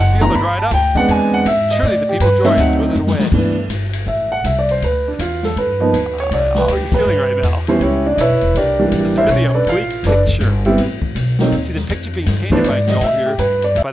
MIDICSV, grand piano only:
0, 0, Header, 1, 2, 480
1, 0, Start_track
1, 0, Key_signature, 1, "major"
1, 0, Tempo, 372671
1, 437, Time_signature, 4, 2, 24, 8
1, 17808, End_track
2, 0, Start_track
2, 0, Title_t, "Grand piano"
2, 0, Program_c, 0, 0
2, 0, Note_on_c, 0, 78, 85
2, 272, Note_on_c, 0, 52, 64
2, 272, Note_on_c, 0, 59, 57
2, 273, Note_off_c, 0, 78, 0
2, 275, Note_on_c, 0, 57, 60
2, 277, Note_on_c, 0, 62, 73
2, 277, Note_on_c, 0, 82, 104
2, 424, Note_off_c, 0, 52, 0
2, 424, Note_off_c, 0, 59, 0
2, 425, Note_off_c, 0, 57, 0
2, 426, Note_off_c, 0, 62, 0
2, 439, Note_off_c, 0, 82, 0
2, 455, Note_on_c, 0, 83, 90
2, 743, Note_off_c, 0, 83, 0
2, 760, Note_on_c, 0, 81, 85
2, 920, Note_off_c, 0, 81, 0
2, 952, Note_on_c, 0, 79, 104
2, 1225, Note_on_c, 0, 56, 65
2, 1229, Note_on_c, 0, 59, 63
2, 1231, Note_on_c, 0, 62, 77
2, 1232, Note_off_c, 0, 79, 0
2, 1233, Note_on_c, 0, 60, 59
2, 1252, Note_on_c, 0, 78, 109
2, 1407, Note_off_c, 0, 78, 0
2, 1429, Note_on_c, 0, 80, 97
2, 1711, Note_off_c, 0, 80, 0
2, 1724, Note_on_c, 0, 78, 94
2, 1843, Note_off_c, 0, 56, 0
2, 1845, Note_off_c, 0, 59, 0
2, 1846, Note_off_c, 0, 62, 0
2, 1847, Note_off_c, 0, 60, 0
2, 1883, Note_off_c, 0, 78, 0
2, 1894, Note_on_c, 0, 76, 99
2, 2183, Note_off_c, 0, 76, 0
2, 2204, Note_on_c, 0, 75, 96
2, 2363, Note_off_c, 0, 75, 0
2, 2382, Note_on_c, 0, 74, 75
2, 2667, Note_off_c, 0, 74, 0
2, 2693, Note_on_c, 0, 67, 71
2, 2848, Note_off_c, 0, 67, 0
2, 2853, Note_on_c, 0, 71, 90
2, 3143, Note_off_c, 0, 71, 0
2, 3149, Note_on_c, 0, 54, 73
2, 3151, Note_on_c, 0, 57, 75
2, 3153, Note_on_c, 0, 63, 81
2, 3156, Note_on_c, 0, 60, 68
2, 3160, Note_on_c, 0, 76, 106
2, 3321, Note_off_c, 0, 76, 0
2, 3347, Note_on_c, 0, 78, 86
2, 3522, Note_off_c, 0, 78, 0
2, 3766, Note_off_c, 0, 54, 0
2, 3768, Note_off_c, 0, 57, 0
2, 3768, Note_off_c, 0, 63, 0
2, 3770, Note_off_c, 0, 60, 0
2, 4297, Note_on_c, 0, 52, 57
2, 4297, Note_on_c, 0, 59, 50
2, 4298, Note_on_c, 0, 57, 50
2, 4305, Note_on_c, 0, 62, 67
2, 4564, Note_off_c, 0, 52, 0
2, 4564, Note_off_c, 0, 59, 0
2, 4565, Note_off_c, 0, 57, 0
2, 4568, Note_off_c, 0, 62, 0
2, 5254, Note_on_c, 0, 76, 66
2, 5545, Note_off_c, 0, 76, 0
2, 5562, Note_on_c, 0, 78, 85
2, 5724, Note_off_c, 0, 78, 0
2, 5741, Note_on_c, 0, 76, 66
2, 5887, Note_off_c, 0, 76, 0
2, 5907, Note_on_c, 0, 74, 72
2, 6050, Note_off_c, 0, 74, 0
2, 6069, Note_on_c, 0, 72, 69
2, 6211, Note_off_c, 0, 72, 0
2, 6238, Note_on_c, 0, 71, 63
2, 6519, Note_off_c, 0, 71, 0
2, 6541, Note_on_c, 0, 62, 55
2, 6694, Note_off_c, 0, 62, 0
2, 6706, Note_on_c, 0, 65, 72
2, 6993, Note_off_c, 0, 65, 0
2, 7018, Note_on_c, 0, 69, 78
2, 7173, Note_off_c, 0, 69, 0
2, 7190, Note_on_c, 0, 71, 70
2, 7475, Note_on_c, 0, 53, 65
2, 7478, Note_on_c, 0, 58, 53
2, 7479, Note_on_c, 0, 63, 70
2, 7481, Note_on_c, 0, 59, 60
2, 7630, Note_off_c, 0, 53, 0
2, 7631, Note_off_c, 0, 58, 0
2, 7632, Note_off_c, 0, 59, 0
2, 7632, Note_off_c, 0, 63, 0
2, 7913, Note_off_c, 0, 71, 0
2, 7986, Note_on_c, 0, 73, 79
2, 8138, Note_off_c, 0, 73, 0
2, 8161, Note_on_c, 0, 74, 79
2, 8441, Note_off_c, 0, 74, 0
2, 8468, Note_on_c, 0, 71, 71
2, 8620, Note_off_c, 0, 71, 0
2, 8647, Note_on_c, 0, 67, 57
2, 8925, Note_off_c, 0, 67, 0
2, 8941, Note_on_c, 0, 71, 75
2, 9537, Note_off_c, 0, 71, 0
2, 9893, Note_on_c, 0, 52, 65
2, 9901, Note_on_c, 0, 59, 60
2, 9901, Note_on_c, 0, 76, 73
2, 9902, Note_on_c, 0, 61, 69
2, 9903, Note_on_c, 0, 55, 58
2, 9904, Note_on_c, 0, 64, 63
2, 9904, Note_on_c, 0, 71, 68
2, 9908, Note_on_c, 0, 72, 66
2, 10040, Note_off_c, 0, 52, 0
2, 10044, Note_off_c, 0, 59, 0
2, 10045, Note_off_c, 0, 55, 0
2, 10045, Note_off_c, 0, 61, 0
2, 10052, Note_off_c, 0, 64, 0
2, 10057, Note_off_c, 0, 76, 0
2, 10058, Note_off_c, 0, 71, 0
2, 10061, Note_off_c, 0, 72, 0
2, 10071, Note_on_c, 0, 73, 76
2, 10072, Note_on_c, 0, 64, 56
2, 10077, Note_on_c, 0, 67, 57
2, 10079, Note_on_c, 0, 61, 55
2, 10357, Note_off_c, 0, 73, 0
2, 10358, Note_off_c, 0, 64, 0
2, 10360, Note_off_c, 0, 67, 0
2, 10361, Note_off_c, 0, 61, 0
2, 10386, Note_on_c, 0, 74, 73
2, 10387, Note_on_c, 0, 62, 72
2, 10510, Note_on_c, 0, 75, 69
2, 10539, Note_off_c, 0, 74, 0
2, 10540, Note_off_c, 0, 62, 0
2, 10543, Note_off_c, 0, 75, 0
2, 10565, Note_on_c, 0, 76, 92
2, 10567, Note_on_c, 0, 73, 72
2, 10572, Note_on_c, 0, 64, 69
2, 10573, Note_on_c, 0, 71, 74
2, 10995, Note_off_c, 0, 76, 0
2, 10996, Note_off_c, 0, 73, 0
2, 10998, Note_off_c, 0, 64, 0
2, 10999, Note_off_c, 0, 71, 0
2, 11039, Note_on_c, 0, 74, 74
2, 11040, Note_on_c, 0, 70, 59
2, 11042, Note_on_c, 0, 67, 54
2, 11044, Note_on_c, 0, 62, 47
2, 11312, Note_off_c, 0, 62, 0
2, 11322, Note_off_c, 0, 70, 0
2, 11322, Note_off_c, 0, 74, 0
2, 11323, Note_off_c, 0, 67, 0
2, 11327, Note_on_c, 0, 52, 67
2, 11328, Note_on_c, 0, 55, 65
2, 11328, Note_on_c, 0, 58, 60
2, 11331, Note_on_c, 0, 62, 76
2, 11816, Note_on_c, 0, 76, 94
2, 11820, Note_on_c, 0, 64, 73
2, 11821, Note_on_c, 0, 72, 76
2, 11826, Note_on_c, 0, 70, 69
2, 11940, Note_off_c, 0, 52, 0
2, 11940, Note_off_c, 0, 55, 0
2, 11940, Note_off_c, 0, 58, 0
2, 11942, Note_off_c, 0, 62, 0
2, 11974, Note_off_c, 0, 76, 0
2, 11976, Note_off_c, 0, 64, 0
2, 11977, Note_off_c, 0, 72, 0
2, 11979, Note_off_c, 0, 70, 0
2, 11996, Note_on_c, 0, 73, 79
2, 11997, Note_on_c, 0, 61, 60
2, 12209, Note_off_c, 0, 73, 0
2, 12229, Note_on_c, 0, 73, 55
2, 12255, Note_off_c, 0, 73, 0
2, 12280, Note_off_c, 0, 61, 0
2, 12290, Note_on_c, 0, 74, 75
2, 12294, Note_on_c, 0, 62, 57
2, 12295, Note_on_c, 0, 69, 60
2, 12299, Note_on_c, 0, 71, 65
2, 12451, Note_off_c, 0, 74, 0
2, 12453, Note_off_c, 0, 62, 0
2, 12454, Note_off_c, 0, 69, 0
2, 12456, Note_off_c, 0, 71, 0
2, 12485, Note_on_c, 0, 77, 95
2, 12490, Note_on_c, 0, 65, 75
2, 12914, Note_off_c, 0, 77, 0
2, 12916, Note_off_c, 0, 65, 0
2, 12963, Note_on_c, 0, 71, 60
2, 12967, Note_on_c, 0, 62, 60
2, 12967, Note_on_c, 0, 74, 76
2, 12971, Note_on_c, 0, 69, 60
2, 13136, Note_off_c, 0, 71, 0
2, 13139, Note_off_c, 0, 62, 0
2, 13139, Note_off_c, 0, 74, 0
2, 13141, Note_off_c, 0, 69, 0
2, 13727, Note_on_c, 0, 55, 77
2, 13729, Note_on_c, 0, 64, 82
2, 13730, Note_on_c, 0, 60, 65
2, 13731, Note_on_c, 0, 59, 63
2, 13876, Note_off_c, 0, 55, 0
2, 13877, Note_off_c, 0, 64, 0
2, 13878, Note_off_c, 0, 59, 0
2, 13878, Note_off_c, 0, 60, 0
2, 14686, Note_on_c, 0, 54, 69
2, 14686, Note_on_c, 0, 58, 65
2, 14693, Note_on_c, 0, 60, 61
2, 14696, Note_on_c, 0, 63, 73
2, 14835, Note_off_c, 0, 54, 0
2, 14835, Note_off_c, 0, 58, 0
2, 14838, Note_off_c, 0, 60, 0
2, 14840, Note_off_c, 0, 63, 0
2, 16120, Note_on_c, 0, 52, 84
2, 16124, Note_on_c, 0, 57, 80
2, 16126, Note_on_c, 0, 59, 83
2, 16129, Note_on_c, 0, 62, 95
2, 16129, Note_on_c, 0, 72, 72
2, 16271, Note_off_c, 0, 52, 0
2, 16272, Note_off_c, 0, 57, 0
2, 16274, Note_off_c, 0, 59, 0
2, 16275, Note_off_c, 0, 62, 0
2, 16287, Note_off_c, 0, 72, 0
2, 16309, Note_on_c, 0, 74, 70
2, 16592, Note_off_c, 0, 74, 0
2, 16612, Note_on_c, 0, 75, 82
2, 16768, Note_off_c, 0, 75, 0
2, 16788, Note_on_c, 0, 76, 86
2, 17071, Note_off_c, 0, 76, 0
2, 17082, Note_on_c, 0, 67, 61
2, 17243, Note_off_c, 0, 67, 0
2, 17250, Note_on_c, 0, 71, 76
2, 17541, Note_off_c, 0, 71, 0
2, 17571, Note_on_c, 0, 74, 74
2, 17727, Note_off_c, 0, 74, 0
2, 17737, Note_on_c, 0, 76, 75
2, 17808, Note_off_c, 0, 76, 0
2, 17808, End_track
0, 0, End_of_file